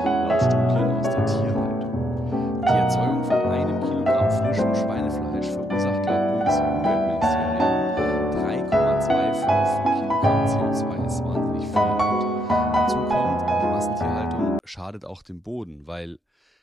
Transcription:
Already playing: B4 C#5
0.03 G#3 C#4 E4 F#5
0.30 G#4 C#5 E5
0.41 B1 B2
0.76 G#3 C#4 E4 A#4 B4
1.04 E4 G4 C#5
1.17 A1 C#3
1.55 A3 B3 C#4 G4
1.93 E1
2.32 A3 B3 C#4 G4
2.63 F5 F#5
2.69 B1 A#4 D#5
3.07 A#3 B3 C#4 D#4
3.30 F#4 A#4 D#5
3.44 F#1
3.82 A#3 B3 C#4 D#4
4.06 G4 C5 E5
4.20 A1
4.44 D5
4.57 G3 A3 C4 E4 G4 C5
4.96 D2
5.33 F#3 C4 D4
5.70 G2 B4 D5
6.07 G3 B3 E4 B4 D5 F#5
6.41 F#5
6.46 D2 B4 E5 G5
6.84 G3 B3 E4 B4 E5 G5
7.21 D#2 C#5 F#5 A5
7.59 F#3 C#4 D#4 C#5 F#5 A5
7.97 D2 F#4 A4 D5
8.34 F#3 C4 D4 E4
8.72 C#2 G#4 B4 E5
9.09 B3 C#4 E4 B4 F#5
9.42 G5
9.47 G#1 B4 E5 G#5
9.85 B3 C#4 E4 G#5
10.10 B5
10.23 A1 C#3 C#5 D#5 G5
10.60 A3 C#4 D#4 G4
10.98 E1
11.35 A3 C#4 D#4 G4
11.73 G#2 D#5 F#5 B5
11.99 F#5 C#6
12.10 G#3 B3 F#4
12.50 D#2 D#5 F#5 B5
12.74 D#5 F#5 B5
12.87 G#3 B3 F#4
13.11 B4 D#5 G#5
13.24 F2
13.48 B4 D#5 G#5
13.62 G#3 D#4 F4
14.00 E2
14.38 F#3 G#3 C#4 D4 E4

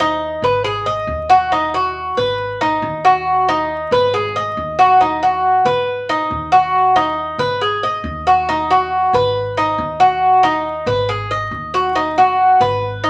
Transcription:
Already playing: D#2
0.00 D#4
0.42 G#1 B4
0.64 G#4
0.86 D#5
1.07 D#2
1.30 F#4
1.52 D#4
1.74 F#4
2.17 G#1 B4
2.61 D#4
2.82 D#2
3.05 F#4
3.49 D#4
3.91 G#1 B4
4.14 G#4
4.36 D#5
4.57 D#2
4.79 F#4
5.01 D#4
5.23 F#4
5.65 G#1 B4
6.09 D#4
6.31 D#2
6.52 F#4
6.96 D#4
7.38 G#1 B4
7.61 G#4
7.83 D#5
8.04 D#2
8.27 F#4
8.49 D#4
8.71 F#4
9.13 G#1 B4
9.57 D#4
9.78 D#2
10.00 F#4
10.43 D#4
10.86 G#1 B4
11.09 G#4
11.31 D#5
11.51 D#2
11.74 F#4
11.95 D#4
12.18 F#4
12.60 G#1 B4
13.04 D#4

